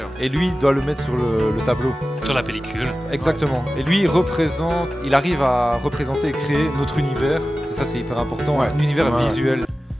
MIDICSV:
0, 0, Header, 1, 5, 480
1, 0, Start_track
1, 0, Tempo, 411241
1, 1147, Time_signature, 12, 3, 24, 8
1, 11265, End_track
2, 0, Start_track
2, 0, Title_t, "Steel-string acoustic guitar"
2, 0, Program_c, 0, 25
2, 1382, Note_on_c, 0, 69, 71
2, 1551, Note_off_c, 0, 69, 0
2, 1556, Note_on_c, 0, 73, 53
2, 1610, Note_off_c, 0, 73, 0
2, 1614, Note_on_c, 0, 71, 76
2, 1856, Note_on_c, 0, 69, 77
2, 1871, Note_off_c, 0, 71, 0
2, 2312, Note_off_c, 0, 69, 0
2, 2348, Note_on_c, 0, 71, 81
2, 2585, Note_off_c, 0, 71, 0
2, 2590, Note_on_c, 0, 73, 83
2, 2655, Note_off_c, 0, 73, 0
2, 4279, Note_on_c, 0, 73, 89
2, 4344, Note_off_c, 0, 73, 0
2, 4521, Note_on_c, 0, 74, 89
2, 4676, Note_off_c, 0, 74, 0
2, 4681, Note_on_c, 0, 73, 64
2, 4761, Note_off_c, 0, 73, 0
2, 4766, Note_on_c, 0, 71, 87
2, 5209, Note_off_c, 0, 71, 0
2, 5250, Note_on_c, 0, 73, 87
2, 5314, Note_off_c, 0, 73, 0
2, 5497, Note_on_c, 0, 74, 75
2, 5712, Note_off_c, 0, 74, 0
2, 7171, Note_on_c, 0, 68, 93
2, 7397, Note_off_c, 0, 68, 0
2, 7402, Note_on_c, 0, 69, 94
2, 8113, Note_off_c, 0, 69, 0
2, 8118, Note_on_c, 0, 66, 86
2, 8345, Note_off_c, 0, 66, 0
2, 8350, Note_on_c, 0, 68, 90
2, 9071, Note_off_c, 0, 68, 0
2, 9076, Note_on_c, 0, 69, 86
2, 9519, Note_off_c, 0, 69, 0
2, 9791, Note_on_c, 0, 66, 92
2, 10235, Note_off_c, 0, 66, 0
2, 10507, Note_on_c, 0, 64, 78
2, 11223, Note_off_c, 0, 64, 0
2, 11228, Note_on_c, 0, 62, 67
2, 11265, Note_off_c, 0, 62, 0
2, 11265, End_track
3, 0, Start_track
3, 0, Title_t, "Kora"
3, 0, Program_c, 1, 46
3, 0, Note_on_c, 1, 47, 77
3, 0, Note_on_c, 1, 57, 76
3, 0, Note_on_c, 1, 66, 65
3, 0, Note_on_c, 1, 71, 59
3, 168, Note_off_c, 1, 71, 0
3, 179, Note_on_c, 1, 80, 62
3, 249, Note_off_c, 1, 57, 0
3, 415, Note_on_c, 1, 54, 74
3, 907, Note_on_c, 1, 74, 59
3, 922, Note_off_c, 1, 66, 0
3, 1147, Note_on_c, 1, 50, 79
3, 1206, Note_off_c, 1, 47, 0
3, 1206, Note_off_c, 1, 54, 0
3, 1230, Note_off_c, 1, 80, 0
3, 1629, Note_on_c, 1, 71, 60
3, 1866, Note_on_c, 1, 57, 77
3, 2110, Note_on_c, 1, 66, 68
3, 2201, Note_off_c, 1, 74, 0
3, 2592, Note_on_c, 1, 45, 76
3, 2653, Note_off_c, 1, 50, 0
3, 3064, Note_off_c, 1, 71, 0
3, 3077, Note_on_c, 1, 78, 66
3, 3318, Note_on_c, 1, 52, 72
3, 3800, Note_on_c, 1, 73, 67
3, 3816, Note_off_c, 1, 66, 0
3, 4038, Note_on_c, 1, 50, 79
3, 4097, Note_off_c, 1, 45, 0
3, 4097, Note_off_c, 1, 52, 0
3, 4197, Note_off_c, 1, 57, 0
3, 4202, Note_off_c, 1, 78, 0
3, 4518, Note_on_c, 1, 71, 61
3, 4760, Note_on_c, 1, 57, 81
3, 5001, Note_on_c, 1, 66, 67
3, 5139, Note_off_c, 1, 73, 0
3, 5483, Note_on_c, 1, 47, 80
3, 5537, Note_off_c, 1, 50, 0
3, 5953, Note_off_c, 1, 71, 0
3, 5956, Note_on_c, 1, 80, 69
3, 6026, Note_off_c, 1, 57, 0
3, 6194, Note_on_c, 1, 54, 74
3, 6675, Note_on_c, 1, 74, 66
3, 6707, Note_off_c, 1, 66, 0
3, 6922, Note_on_c, 1, 50, 79
3, 6975, Note_off_c, 1, 54, 0
3, 6976, Note_off_c, 1, 47, 0
3, 7006, Note_off_c, 1, 80, 0
3, 7398, Note_on_c, 1, 71, 64
3, 7636, Note_on_c, 1, 57, 81
3, 7875, Note_on_c, 1, 66, 63
3, 7969, Note_off_c, 1, 74, 0
3, 8354, Note_on_c, 1, 45, 77
3, 8412, Note_off_c, 1, 50, 0
3, 8832, Note_on_c, 1, 78, 64
3, 8833, Note_off_c, 1, 71, 0
3, 9079, Note_on_c, 1, 52, 78
3, 9554, Note_on_c, 1, 73, 65
3, 9581, Note_off_c, 1, 66, 0
3, 9791, Note_on_c, 1, 50, 84
3, 9847, Note_off_c, 1, 45, 0
3, 9847, Note_off_c, 1, 52, 0
3, 9958, Note_off_c, 1, 78, 0
3, 9968, Note_off_c, 1, 57, 0
3, 10260, Note_on_c, 1, 71, 57
3, 10504, Note_on_c, 1, 57, 79
3, 10749, Note_on_c, 1, 66, 66
3, 10893, Note_off_c, 1, 73, 0
3, 11222, Note_on_c, 1, 47, 79
3, 11265, Note_off_c, 1, 47, 0
3, 11265, Note_off_c, 1, 50, 0
3, 11265, Note_off_c, 1, 57, 0
3, 11265, Note_off_c, 1, 66, 0
3, 11265, Note_off_c, 1, 71, 0
3, 11265, End_track
4, 0, Start_track
4, 0, Title_t, "Fingered electric bass"
4, 0, Program_c, 2, 33
4, 0, Note_on_c, 2, 35, 88
4, 274, Note_off_c, 2, 35, 0
4, 423, Note_on_c, 2, 35, 81
4, 806, Note_off_c, 2, 35, 0
4, 918, Note_on_c, 2, 35, 84
4, 1105, Note_off_c, 2, 35, 0
4, 1144, Note_on_c, 2, 38, 88
4, 1628, Note_off_c, 2, 38, 0
4, 1628, Note_on_c, 2, 50, 86
4, 1820, Note_off_c, 2, 50, 0
4, 1869, Note_on_c, 2, 38, 78
4, 2252, Note_off_c, 2, 38, 0
4, 2347, Note_on_c, 2, 50, 79
4, 2541, Note_off_c, 2, 50, 0
4, 2591, Note_on_c, 2, 33, 85
4, 3165, Note_off_c, 2, 33, 0
4, 3315, Note_on_c, 2, 33, 79
4, 3697, Note_off_c, 2, 33, 0
4, 3801, Note_on_c, 2, 33, 82
4, 3990, Note_off_c, 2, 33, 0
4, 4035, Note_on_c, 2, 38, 90
4, 4515, Note_off_c, 2, 38, 0
4, 4515, Note_on_c, 2, 50, 81
4, 4707, Note_off_c, 2, 50, 0
4, 4754, Note_on_c, 2, 38, 85
4, 5136, Note_off_c, 2, 38, 0
4, 5243, Note_on_c, 2, 37, 79
4, 5432, Note_off_c, 2, 37, 0
4, 5479, Note_on_c, 2, 35, 89
4, 6049, Note_off_c, 2, 35, 0
4, 6202, Note_on_c, 2, 35, 90
4, 6580, Note_off_c, 2, 35, 0
4, 6682, Note_on_c, 2, 35, 90
4, 6870, Note_off_c, 2, 35, 0
4, 6914, Note_on_c, 2, 38, 84
4, 7395, Note_off_c, 2, 38, 0
4, 7395, Note_on_c, 2, 50, 89
4, 7585, Note_off_c, 2, 50, 0
4, 7635, Note_on_c, 2, 38, 88
4, 8015, Note_off_c, 2, 38, 0
4, 8122, Note_on_c, 2, 50, 75
4, 8308, Note_off_c, 2, 50, 0
4, 8351, Note_on_c, 2, 33, 87
4, 8921, Note_off_c, 2, 33, 0
4, 9069, Note_on_c, 2, 33, 84
4, 9449, Note_off_c, 2, 33, 0
4, 9552, Note_on_c, 2, 33, 84
4, 9741, Note_off_c, 2, 33, 0
4, 9789, Note_on_c, 2, 38, 80
4, 10264, Note_off_c, 2, 38, 0
4, 10264, Note_on_c, 2, 50, 84
4, 10455, Note_off_c, 2, 50, 0
4, 10508, Note_on_c, 2, 38, 81
4, 10886, Note_off_c, 2, 38, 0
4, 10987, Note_on_c, 2, 50, 76
4, 11175, Note_off_c, 2, 50, 0
4, 11226, Note_on_c, 2, 35, 84
4, 11265, Note_off_c, 2, 35, 0
4, 11265, End_track
5, 0, Start_track
5, 0, Title_t, "Drums"
5, 57, Note_on_c, 9, 82, 50
5, 174, Note_off_c, 9, 82, 0
5, 303, Note_on_c, 9, 82, 21
5, 419, Note_off_c, 9, 82, 0
5, 420, Note_on_c, 9, 82, 66
5, 537, Note_off_c, 9, 82, 0
5, 552, Note_on_c, 9, 82, 21
5, 668, Note_off_c, 9, 82, 0
5, 671, Note_on_c, 9, 82, 19
5, 787, Note_off_c, 9, 82, 0
5, 793, Note_on_c, 9, 82, 52
5, 909, Note_off_c, 9, 82, 0
5, 911, Note_on_c, 9, 82, 20
5, 1027, Note_off_c, 9, 82, 0
5, 1033, Note_on_c, 9, 82, 21
5, 1147, Note_off_c, 9, 82, 0
5, 1147, Note_on_c, 9, 82, 65
5, 1264, Note_off_c, 9, 82, 0
5, 1509, Note_on_c, 9, 82, 52
5, 1626, Note_off_c, 9, 82, 0
5, 1635, Note_on_c, 9, 82, 21
5, 1752, Note_off_c, 9, 82, 0
5, 1872, Note_on_c, 9, 82, 67
5, 1989, Note_off_c, 9, 82, 0
5, 2229, Note_on_c, 9, 82, 47
5, 2346, Note_off_c, 9, 82, 0
5, 2590, Note_on_c, 9, 82, 60
5, 2707, Note_off_c, 9, 82, 0
5, 2831, Note_on_c, 9, 82, 19
5, 2948, Note_off_c, 9, 82, 0
5, 2951, Note_on_c, 9, 82, 49
5, 3068, Note_off_c, 9, 82, 0
5, 3315, Note_on_c, 9, 82, 64
5, 3432, Note_off_c, 9, 82, 0
5, 3679, Note_on_c, 9, 82, 49
5, 3796, Note_off_c, 9, 82, 0
5, 3928, Note_on_c, 9, 82, 20
5, 4045, Note_off_c, 9, 82, 0
5, 4047, Note_on_c, 9, 82, 67
5, 4164, Note_off_c, 9, 82, 0
5, 4527, Note_on_c, 9, 82, 22
5, 4643, Note_off_c, 9, 82, 0
5, 4772, Note_on_c, 9, 82, 64
5, 4889, Note_off_c, 9, 82, 0
5, 5129, Note_on_c, 9, 82, 47
5, 5245, Note_off_c, 9, 82, 0
5, 5489, Note_on_c, 9, 82, 65
5, 5606, Note_off_c, 9, 82, 0
5, 5728, Note_on_c, 9, 82, 20
5, 5845, Note_off_c, 9, 82, 0
5, 5846, Note_on_c, 9, 82, 51
5, 5962, Note_off_c, 9, 82, 0
5, 6205, Note_on_c, 9, 82, 62
5, 6322, Note_off_c, 9, 82, 0
5, 6560, Note_on_c, 9, 82, 52
5, 6677, Note_off_c, 9, 82, 0
5, 6792, Note_on_c, 9, 82, 21
5, 6908, Note_off_c, 9, 82, 0
5, 6908, Note_on_c, 9, 82, 64
5, 7025, Note_off_c, 9, 82, 0
5, 7268, Note_on_c, 9, 82, 53
5, 7385, Note_off_c, 9, 82, 0
5, 7392, Note_on_c, 9, 82, 21
5, 7508, Note_off_c, 9, 82, 0
5, 7634, Note_on_c, 9, 82, 64
5, 7750, Note_off_c, 9, 82, 0
5, 7991, Note_on_c, 9, 82, 48
5, 8108, Note_off_c, 9, 82, 0
5, 8347, Note_on_c, 9, 82, 64
5, 8464, Note_off_c, 9, 82, 0
5, 8593, Note_on_c, 9, 82, 21
5, 8705, Note_off_c, 9, 82, 0
5, 8705, Note_on_c, 9, 82, 52
5, 8822, Note_off_c, 9, 82, 0
5, 9069, Note_on_c, 9, 82, 66
5, 9186, Note_off_c, 9, 82, 0
5, 9434, Note_on_c, 9, 82, 53
5, 9550, Note_off_c, 9, 82, 0
5, 9672, Note_on_c, 9, 82, 21
5, 9789, Note_off_c, 9, 82, 0
5, 9792, Note_on_c, 9, 82, 65
5, 9908, Note_off_c, 9, 82, 0
5, 10144, Note_on_c, 9, 82, 53
5, 10261, Note_off_c, 9, 82, 0
5, 10266, Note_on_c, 9, 82, 20
5, 10383, Note_off_c, 9, 82, 0
5, 10387, Note_on_c, 9, 82, 20
5, 10503, Note_off_c, 9, 82, 0
5, 10505, Note_on_c, 9, 82, 64
5, 10622, Note_off_c, 9, 82, 0
5, 10742, Note_on_c, 9, 82, 20
5, 10859, Note_off_c, 9, 82, 0
5, 10862, Note_on_c, 9, 82, 49
5, 10979, Note_off_c, 9, 82, 0
5, 11104, Note_on_c, 9, 82, 20
5, 11221, Note_off_c, 9, 82, 0
5, 11224, Note_on_c, 9, 82, 64
5, 11265, Note_off_c, 9, 82, 0
5, 11265, End_track
0, 0, End_of_file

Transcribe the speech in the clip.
et lui, il doit le mettre sur le, le tableau. Sur la pellicule. Exactement. Et lui, il représente, il arrive à représenter et créer notre univers. Et ça, c'est hyper important. Ouais. Un univers Ouais, visuel.